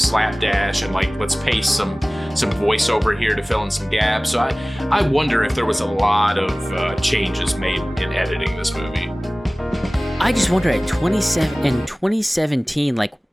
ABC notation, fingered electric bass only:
X:1
M:4/4
L:1/8
Q:"Swing" 1/4=121
K:Bbmix
V:1 name="Fingered electric bass" clef=bass
B,,,2 A,,,2 G,,,2 _D,, =D,, | E,,2 D,,2 G,,,2 G,,,2 | E,,2 C,,2 B,,,2 E,, _F,, | F,,2 C,,2 B,,,2 A,,, G,,, |
B,,,2 A,,,2 B,,,2 E,,, _F,,, | F,,, G,,, A,,,2 B,,,2 D,, D,, |]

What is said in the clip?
slapdash and like let's paste some some voiceover here to fill in some gaps. So I I wonder if there was a lot of uh, changes made in editing this movie. I just wonder at 27 in 2017 like